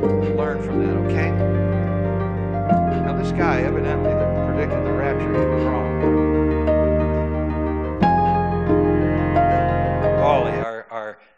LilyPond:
<<
  \new Staff \with { instrumentName = "Harp" } { \time 4/4 \key f \dorian \tempo 4 = 90 <f' g'>16 bes'16 bes'16 bes'16 g'16 bes'16 d''16 g'8 d''16 g'16 d''16 bes'16 g'16 bes'16 f''16 | f'16 aes'16 aes'16 aes'16 f'16 aes'16 c''16 f'8 c''16 f'16 c''16 aes'16 f'16 aes'16 ees''16 | ees'16 g'16 g'16 g'16 ees'16 g'16 bes'16 ees'8 bes'16 ees'16 bes'16 g'16 ees'16 g'16 c''16 | f'16 aes'16 aes'16 aes'16 f'16 aes'16 c''16 f'8 c''16 f'16 c''16 aes'16 f'16 aes'16 ees''16 | }
  \new Staff \with { instrumentName = "Felt piano" } { \time 4/4 \key f \dorian << { bes'2 d''2 | f''2 ees''4 d''4 | c''2 ees''2 | aes''2 f''4 ees''4 | } \\ { g,4 <d' f' g'>2. | f,4 <ees' f' aes'>2. | ees,4 <ees' g' bes'>2. | f,4 <ees' f' aes'>2. | } >> }
  \new Staff \with { instrumentName = "Ambient pad" } { \time 4/4 \key f \dorian << { f''1 | ees'1~ | ees'1 | ees''1 | } \\ { <d' g'>1 | <c' aes'>1 | <bes g'>1 | <c' f'>1 | } >> }
  \new Staff \with { instrumentName = "Cello" } { \clef bass \time 4/4 \key f \dorian f1 | ees1~ | ees1 | ees1 | }
  \new Staff \with { instrumentName = "Double bass" } { \clef bass \time 4/4 \key f \dorian g,,1 | f,,1 | ees,1 | f,,1 | }
>>